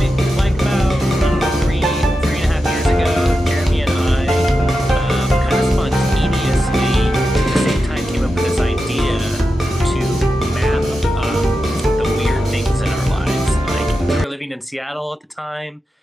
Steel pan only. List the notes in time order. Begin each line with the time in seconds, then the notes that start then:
Already playing: E4 C5
1.22 F4 D5
1.42 A#4 G5
1.83 C5 A5
2.03 D5 A5
2.65 A#4 G5
2.86 A4 F5
2.93 F5
3.01 F5
3.08 F5
3.16 F5
3.23 F5
3.30 F5
4.28 A4 F5
4.37 F5
4.44 F5
4.51 F5
4.60 F5
4.66 F5
4.74 F5
4.90 C5 G5
5.31 C5 F5
5.52 A4 F5
5.93 A#4 G5
6.01 G5
6.09 G5
6.15 G5
6.23 G5
6.30 G5
6.39 G5
6.47 G5
6.52 G5
6.60 G5
6.67 G5
6.74 G5
6.82 G5
6.90 G5
6.97 G5
7.05 G5
7.13 G5
7.19 G5
8.37 A4
8.58 G4
8.98 F4
9.40 E4
9.81 F4
10.22 G4
10.63 A4
11.04 A#4
11.44 G4
11.85 A4
12.26 A#4
12.66 G4
14.10 D5